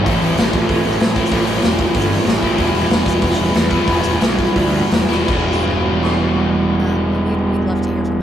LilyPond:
<<
  \new Staff \with { instrumentName = "Overdriven electric guitar" } { \time 4/4 \key e \minor \tempo 4 = 181 <a, e a c' e'>2.~ <a, e a c' e'>8 <a, e a c' e'>8 | <a, e a c' e'>2.~ <a, e a c' e'>8 <a, e a c' e'>8 | <e g b e'>2.~ <e g b e'>8 <e g b e'>8 | <e g b e'>2.~ <e g b e'>8 <e g b e'>8 |
<e g b e'>1~ | <e g b e'>1 | }
  \new Staff \with { instrumentName = "Overdriven electric guitar" } { \time 4/4 \key e \minor <a, e a c' e'>2 <a, e a c' e'>2 | <a, e a c' e'>2 <a, e a c' e'>2 | <e g b e'>2 <e g b e'>2 | <e g b e'>2 <e g b e'>2 |
<e g b e'>1~ | <e g b e'>1 | }
  \new Staff \with { instrumentName = "Picked electric bass" } { \clef bass \time 4/4 \key e \minor a,,8 a,,8 a,,8 a,,8 a,,8 a,,8 a,4 | a,,8 a,,8 e,,4 g,,4 a,,8 a,,8 | e,,8 e,,8 e,,8 e,,8 e,,8 e,,8 e,4 | e,,8 e,,8 b,,4 d,4 e,,8 e,,8 |
e,,1~ | e,,1 | }
  \new DrumStaff \with { instrumentName = "Drums" } \drummode { \time 4/4 <hho bd>8 hho8 <hho sn>8 <hho bd>8 <hho bd>8 hho8 <hho sn>8 <hho bd>8 | <hho bd>8 hho8 <hho sn>8 <hho bd>8 <hho bd>8 hho8 <hho sn>8 <hho bd>8 | <hho bd>8 hho8 <hho sn>8 <hho bd>8 <hho bd>8 hho8 <hho sn>8 <hho bd>8 | <hho bd>8 hho8 <hho sn>8 <hho bd>8 <hho bd>8 hho8 <hho sn>8 sn8 |
<cymc bd>4 r4 ss4 r4 | r4 r4 r4 r4 | }
>>